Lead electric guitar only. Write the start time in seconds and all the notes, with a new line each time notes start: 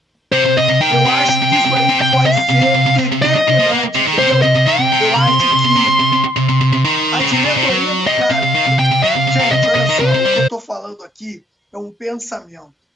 0.32 C5
0.57 D#5
0.81 G5
1.29 G5
2.01 G5
2.26 F5
3.22 D#5
4.18 C5
4.42 D#5
4.66 G5
5.14 C6
8.07 D#5
8.31 F5
8.79 G5
9.03 F5
9.51 D#5
9.74 D#5
9.99 C5